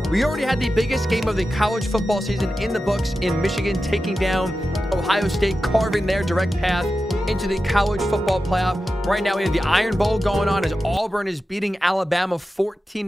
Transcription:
Already playing: A#6
0.03 B2 G#3 D#4 F#4 A#4, kick, closed hi-hat, high conga, shaker
0.07 B4
0.22 G#1, closed hi-hat, shaker
0.34 G#4, shaker
0.51 G#1, high conga, low conga, shaker
0.63 A#4, kick, closed hi-hat, shaker
0.80 closed hi-hat, low conga, shaker
0.91 D#2 G#3 F#4 A#4, shaker
0.95 B4
1.10 closed hi-hat, high conga, low conga, shaker
1.22 G#1 D#4, finger snap, kick, closed hi-hat, shaker
1.39 closed hi-hat, shaker
1.52 C#2, high conga, shaker
1.69 shaker
1.81 kick, closed hi-hat, shaker
1.98 closed hi-hat, high conga, low conga, shaker
2.11 shaker
2.28 B1, shaker
2.38 B3 C#4 D#4 F4 A#4 C#5 D#5, kick, closed hi-hat, high conga, shaker
2.43 F5
2.57 B1, closed hi-hat, shaker
2.70 F#4, shaker
2.86 B1, high conga, shaker
2.99 A#4, kick, closed hi-hat, shaker
3.16 closed hi-hat, low conga, shaker
3.26 F#1 B3 A#4 C#5 D#5, shaker
3.31 F5
3.45 closed hi-hat, high conga, shaker
3.57 B1 D#4, finger snap, kick, closed hi-hat, shaker
3.75 closed hi-hat, low conga, shaker
3.87 D#2, high conga, shaker
4.04 low conga, shaker
4.16 E3 D#4 G#4 A#4 F#5, kick, closed hi-hat, shaker
4.33 closed hi-hat, high conga, low conga, shaker
4.46 G#3 F#4, low conga, shaker
4.63 E1, shaker
4.73 E3 D#4 G#4 A#4, kick, closed hi-hat, high conga, shaker
4.78 F#5
4.92 E1, closed hi-hat, shaker
5.05 F#4, shaker
5.22 E1, closed hi-hat, high conga, low conga, shaker
5.34 G#4, kick, closed hi-hat, shaker
5.51 closed hi-hat, low conga, shaker
5.61 B1 C#3 B3 F4 G#4 A#4, shaker
5.66 D#5
5.81 closed hi-hat, high conga, low conga, shaker
5.93 C#2 D#3 B3 D#4 F4, finger snap, kick, closed hi-hat, shaker
6.10 closed hi-hat, shaker
6.22 F2 B4, high conga, shaker
6.39 closed hi-hat, shaker
6.52 F4, kick, closed hi-hat, shaker
6.69 B1, closed hi-hat, high conga, low conga, shaker
6.81 C#2 G#4 B4, shaker
6.98 shaker
7.09 F#3 F4 G#4 A#4, kick, closed hi-hat, high conga, shaker
7.13 A#4
7.28 F#1, closed hi-hat, shaker
7.40 G#4, shaker
7.57 F#1, closed hi-hat, high conga, shaker
7.69 G#4 A#4, kick, closed hi-hat, shaker
7.86 closed hi-hat, shaker
7.97 C#2 F#3 F4 G#4 A#4, low conga, shaker
8.02 A#4
8.15 high conga, low conga, shaker
8.28 F#1 F4, finger snap, kick, closed hi-hat, shaker
8.45 closed hi-hat, low conga, shaker
8.58 A#1, high conga, shaker
8.75 low conga, shaker
8.86 F#3 F4 G#4 A#4, kick, closed hi-hat, shaker
9.04 closed hi-hat, high conga, shaker
9.17 G#4, shaker
9.33 closed hi-hat, shaker
9.44 G#3 D#4 F#4 A#4, kick, closed hi-hat, high conga, shaker
9.48 B3
9.63 G#1, closed hi-hat, shaker
9.75 G#4, shaker
9.92 G#1, closed hi-hat, high conga, low conga, shaker
10.04 A#4, kick, closed hi-hat, shaker
10.22 closed hi-hat, shaker
10.32 D#2 G#3 F#4 A#4, low conga, shaker
10.36 G#4 B4
10.51 high conga, low conga, shaker
10.63 G#1 D#4, finger snap, kick, closed hi-hat, shaker
10.80 closed hi-hat, shaker
10.93 C#2, high conga, shaker

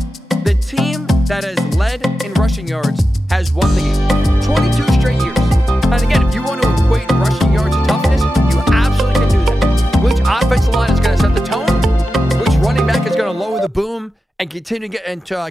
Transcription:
0.00 shaker
0.15 shaker
0.31 E3 G3 A#3 C4, cross-stick, shaker
0.46 kick, shaker
0.62 shaker
0.77 C3 F3 A3 C4, shaker
0.93 shaker
1.09 C3 F3 A3 C4, kick, shaker
1.26 shaker
1.41 shaker
1.57 C3 F3 A3 C4, cross-stick, shaker
1.72 kick, shaker
1.89 shaker
2.04 C3 F3 A3 C4, cross-stick, shaker
2.20 cross-stick, shaker
2.35 D3 F3 A3 C4, kick, high tom, shaker
2.52 high tom, shaker
2.67 mid tom, shaker
2.83 D3 F3 A3 C4, mid tom, shaker
2.99 kick, mid tom, shaker
3.14 mid tom, shaker
3.30 floor tom, shaker
3.46 floor tom, shaker
3.62 G1 D3 G3 A#3 D4 G4 D5 G5, kick, crash, high agogo, shaker
3.79 shaker
3.94 shaker
4.10 D3 G3 A#3 D4, cross-stick, high agogo, shaker
4.25 kick, shaker
4.41 shaker
4.56 A#1 D3 G3 A#3 D4, cross-stick, high agogo, shaker
4.73 shaker
4.88 C2 E3 G3 A#3 C4 E4 C5, kick, shaker
5.05 shaker
5.20 high agogo, shaker
5.36 A#1 E3 G3 A#3 C4, cross-stick, shaker
5.51 kick, low woodblock, shaker
5.67 C2, high agogo, shaker
5.82 F1 C3 F3 A3 C4 F4 A5, shaker
5.98 shaker
6.14 C3 F3 A3 C4, kick, high agogo, shaker
6.32 shaker
6.47 shaker
6.62 A1 C3 F3 A3 C4, cross-stick, high agogo, shaker
6.77 kick, shaker
6.94 shaker
7.09 C2 C3 F3 A3 C4, cross-stick, high agogo, shaker
7.25 shaker
7.41 D2 D3 F3 A3 C4 D5 A5, kick, shaker
7.58 shaker
7.72 high agogo, shaker
7.89 D3 F3 A3 C4, cross-stick, shaker
8.04 D2, kick, cross-stick, low woodblock, shaker
8.20 high agogo, shaker
8.35 C2 D3 F3 A3 C4, shaker
8.51 shaker
8.67 G1 D3 G3 A#3 D4 G4 G5, kick, high agogo, shaker
8.84 shaker
8.99 C5, shaker
9.15 D3 G3 A#3 D4 D5, cross-stick, high agogo, shaker
9.30 kick, shaker
9.46 A#4, shaker
9.61 A#1 D3 G3 A#3 D4 D5, cross-stick, high agogo, shaker
9.78 shaker
9.93 C2 E3 G3 A#3 C4 E4 C5, kick, shaker
10.11 A#4, shaker
10.25 high agogo, shaker
10.41 A#1 E3 G3 A#3 C4 C5, cross-stick, shaker
10.57 kick, low woodblock, shaker
10.72 C2 A#4, high agogo, shaker
10.88 F1 C3 F3 A3 C4 F4 F5, shaker
11.04 A4, shaker
11.20 C3 F3 A3 C4, kick, high agogo, shaker
11.37 G4, shaker
11.52 A4, shaker
11.67 A1 C3 F3 A3 C4, cross-stick, high agogo, shaker
11.83 A4, kick, shaker
11.99 shaker
12.14 C2 C3 F3 A3 C4 C5, cross-stick, high agogo, shaker
12.31 cross-stick, shaker
12.46 D2 D3 F3 A3 C4 D4 A4, kick, shaker
12.63 shaker
12.78 G4, high agogo, shaker
12.94 D3 F3 A3 C4, cross-stick, shaker
13.11 C5
13.52 F5
13.59 D5

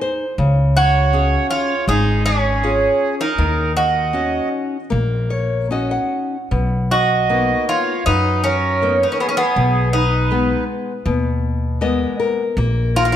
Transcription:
Already playing: D#4 G#4
0.01 C5
0.38 C#2 C#3
0.77 F#4 C#5
1.13 C#4 G#4 F5
1.50 F4 C#5
1.88 G#1 G#3 D#4 G#4
2.25 C#4 G#4
2.63 C#4 F4 G#4
3.21 D#4 A#4
3.38 D#2 D#3
3.77 F#4 D#5
4.13 C#4 D#4 F#4
4.90 A#1 A#3
5.30 C#5
5.71 C#4 D#4 F#4 D#5
5.91 F#5
6.51 B1 B2
6.91 F#4 D#5
7.29 A#3 B3 D#4
7.69 F4 C#5
8.06 F#2 F#3 D#4 B4
8.44 C#4 A#4
8.82 A#3 B3 D#4
9.03 D#4 B4
9.12 C#4 A#4
9.20 B3 G#4
9.29 C#4 A#4
9.37 B3 G#4
9.56 B1 B2
9.93 D#4 B4
10.31 G#3 B3
11.05 D#2 B2
11.81 G#3 A#3 B3 D#5
12.20 A#4
12.57 A#1 A#3
12.96 F4 A#4
13.05 F4
13.12 F4

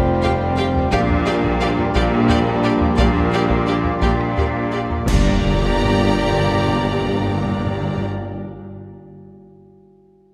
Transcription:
Already playing: F1 F2 G3 C4 F4 G4 C5
0.22 G4 F5 G5, taiko low
0.56 G4 F5 G5
0.76 taiko low
0.91 A#1 A#2 G3 A#3 D4 F4 G4 D5 F5, taiko
1.10 taiko low
1.26 G4 D5 F5
1.44 taiko
1.60 G4 D5 F5
1.78 taiko low
1.94 A#1 A#2 G4 D5 F5, taiko
2.13 taiko rim
2.28 G4 D5 F5, taiko low
2.64 G4 D5 F5
2.81 taiko low
2.97 A#1 A#2 G4 D5 F5, taiko
3.16 taiko low
3.32 G4 D5 F5
3.50 taiko
3.67 G4 D5 F5
3.85 taiko low
4.02 A#1 A#2 G4 D5 F5, taiko
4.20 taiko rim
4.37 G4 D5 F5, taiko low
4.72 G4 D5 F5
4.90 taiko low
5.06 G1 G2 A#3 D4 G4 D5 A#5, concert bass drum, taiko, crash, impact
5.16 G2
5.23 G2
5.31 G2
5.38 G2
5.46 G2
5.53 G2
5.61 G2
5.69 G2
5.77 G2
5.85 G2
5.93 G2
6.01 G2
6.08 G2
6.16 G2
6.23 G2
6.31 G2
6.39 G2
6.46 G2
6.54 G2
6.61 G2
6.68 G2
6.76 G2
6.84 G2
6.91 G2
6.99 G2
7.06 G2
7.13 G2
7.21 G2
7.28 G2
7.36 G2
7.44 G2
7.51 G2
7.59 G2
7.66 G2
7.74 G2
7.81 G2
7.88 G2
7.97 G2

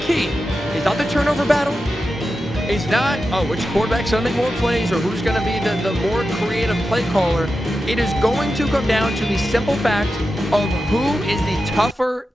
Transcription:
Already playing: G#2 D#3 G#3 C5
0.00 G#1
0.15 G#1 C5, snare, crash
0.32 G#1, kick
0.48 A#1 A#2 F3 D5, kick, snare
0.52 A#3
0.68 A#1, snare
0.84 A#1, snare
1.02 snare
1.17 A#1 A#2 F3 A#3, kick, snare
1.35 A#1, snare
1.53 A#1, snare
1.70 A#2, snare
1.86 D#1 D#2 A#2 D#3 F#4, kick, crash
2.03 D#1 D#2 A#2 A#4, kick, crash
2.20 D#1 D#2 A#2 C#5, snare, crash
2.38 D#1 D#2 A#2, crash
2.54 D#1 D#2 A#2 D#5, kick, crash
2.71 D#1 D#2 A#2 F#5, kick, crash
2.88 D#1 D#2 A#2 D#5, snare, crash
3.06 D#1 D#2 A#2, crash
3.23 D#1 D#2 A#2, kick, crash
3.40 D#1 D#2 A#2, kick, crash
3.57 D#1 D#2 A#2 C#4 A#4, snare, crash
3.73 D#1 D#2 A#2 C#4 A#4, crash
3.91 D#1 D#2 A#2 C#4 A#4, kick, crash
4.08 D#2 A#2 A#3, kick, crash
4.12 F#4
4.25 A#1 D#2 A#2 A#3 F#4, snare, crash
4.42 A#1 A#2 F3 A#3 F#4, crash
4.59 A#1 A#2 F3 F4, kick, crash
4.76 A#1 A#2 F3, kick, crash
4.93 A#1 A#2 F3, snare, crash
5.11 A#1 A#2 F3, crash
5.27 A#1 A#2 F3 G5, kick, crash
5.44 A#1 A#2 F3, kick, crash
5.61 A#1 A#2 F3 F5, snare, crash
5.78 A#1 A#2 F3 C5, crash
5.95 A#1 A#2 F3 A#4, kick, crash
6.12 A#1 A#2 F3 G4, kick, crash
6.28 A#1 A#2 F3 F4, snare, crash
6.45 A#1 A#2 F3, crash
6.50 F4
6.62 A#1 A#2 F3, kick, crash
6.79 A#2 F3, kick, crash
6.96 C2 A#2 F3, snare, crash
7.14 C#2 C#3 G#3 C#4, crash
7.30 C#2 C#3 G#3, kick, crash
7.48 C#2 C#3 G#3, kick, crash
7.65 C#2 C#3 G#3, snare, crash
7.82 C#2 C#3 G#3, crash
7.99 C#2 C#3 G#3 G5, kick, crash
8.16 C#2 C#3 G#3, kick, crash
8.33 C#2 C#3 G#3 F5, snare, crash
8.50 C#2 C#3 G#3 C5, crash
8.67 C#2 C#3 G#3 A#4, kick, crash
8.84 C#2 C#3 G#3 G4, kick, crash
9.01 C#2 C#3 G#3 F4, snare, crash
9.17 C#2 C#3 G#3 F4, crash
9.35 C#2 C#3 G#3, kick, crash
9.52 C#3 G#3, kick, crash
9.69 G#1 C#3 G#3, snare, crash
9.85 G#1 C#3 G#3, crash
10.02 G#1 G#2 D#3 G#3, kick, crash
10.19 G#1 G#2 D#3, kick, crash
10.37 G#1 G#2 D#3, snare, crash
10.54 G#1 G#2 D#3 G#5, crash
10.71 G#1 G#2 D#3, kick, crash
10.87 G#1 G#2 D#3, kick, crash
11.04 G#1 G#2 D#3, snare, crash
11.21 G#1 G#2 D#3 A#5, crash
11.38 G#1 G#2 D#3, kick, crash
11.55 G#1 G#2 D#3, kick, crash
11.59 G#5
11.72 G#1 G#2 D#3, snare, crash

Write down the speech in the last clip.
key is not the turnover battle, is not, oh, which quarterback's going to make more plays or who's going to be the, the more creative play caller. It is going to come down to the simple fact of who is the tougher